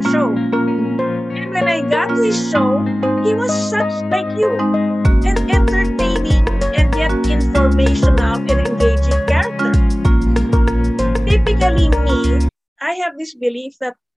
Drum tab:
HH |----------------|----------------|--x---x---x---x-|--x---x---x---x-|
SH |----------------|----------------|xxxxxxxxxxxxxxxx|xxxxxxxxxxxxxxxx|
SD |----------------|----------------|--r-r--r-r--r---|--r-r--r---r----|
BD |----------------|----------------|o--o----o--o----|---o----------o-|

HH |--x---x---x---x-|
SH |xxxxxxxxxxxxxxxx|
SD |--r-r--r-r--r---|
BD |o--o----o--o----|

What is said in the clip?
show. Mhm. And when I got to his show, he was such like you, an entertaining and yet informational and engaging character Mhm. typically me, I have this belief that